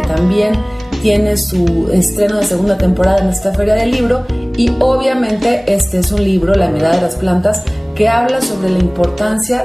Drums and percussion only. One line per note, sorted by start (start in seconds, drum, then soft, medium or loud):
0.04 kick medium
0.04 ride medium
0.17 kick medium
0.17 ride medium
0.54 kick medium
0.80 ride medium
0.92 snare loud
0.92 hi-hat pedal soft
0.92 ride medium
1.16 kick medium
1.54 snare soft
1.54 ride medium
1.67 kick loud
1.67 ride medium
2.29 ride medium
2.42 snare loud
2.42 hi-hat pedal medium
2.42 ride medium
2.66 snare soft
2.80 kick loud
3.03 kick medium
3.03 ride medium
3.17 ride medium
3.54 kick medium
3.80 ride medium
3.93 snare loud
3.93 hi-hat pedal soft
3.93 ride medium
4.29 kick medium
4.54 ride medium
4.67 kick loud
4.67 ride medium
5.29 ride medium
5.42 snare loud
5.42 hi-hat pedal medium
5.42 ride medium
5.66 snare soft
5.80 kick medium
6.04 kick medium
6.04 ride medium
6.17 kick medium
6.17 ride medium
6.54 kick medium
6.79 ride medium
6.93 snare loud
6.93 hi-hat pedal medium
6.93 ride medium
7.54 ride medium
7.67 kick medium
7.67 ride medium
8.29 ride medium
8.42 snare loud
8.42 hi-hat pedal medium
8.42 ride medium
8.66 snare soft
8.80 kick medium
9.04 kick medium
9.04 ride medium
9.18 ride medium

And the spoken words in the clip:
también tiene su estreno de segunda temporada en esta feria del libro y obviamente este es un libro, La mirada de las plantas, que habla sobre la importancia